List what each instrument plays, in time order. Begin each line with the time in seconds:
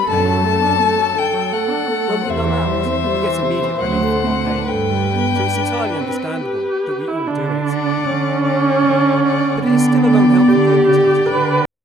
0.07 cello F#2, viola D3, violin A4 A5
0.25 viola F#3
0.44 viola A3
0.62 viola D4
0.80 viola A3
0.98 viola F#3
1.16 viola D3, violin G5
1.33 viola F#3
1.52 viola A3, violin F#5
1.69 viola D4
1.89 viola A3
2.08 viola F#3
2.27 cello E2, viola C3, violin C5 E5
2.46 viola E3
2.66 viola G3
2.85 viola C4
3.04 viola G3
3.23 viola E3
3.42 viola C3
3.62 viola E3
3.81 cello D2, viola F#3, violin F#5
4.02 viola A3
4.23 viola C4
4.46 viola D4
4.68 cello G2, viola D3, violin B4 G5
4.91 viola G3
5.13 viola B3
5.36 viola D4
5.57 viola D4
6.01 viola C4
6.43 viola G4
7.08 viola E4
7.27 cello D3, viola D4
7.68 violin D5 F#5
8.06 cello D3, viola C#4
8.45 violin D5 F#5
8.86 cello D3
9.23 violin D5 F#5
9.64 cello D3, viola B3, violin D5 G5
10.05 violin D5 G5
10.48 cello D3, viola G4
10.89 violin D5 G5
11.26 cello D3, viola B4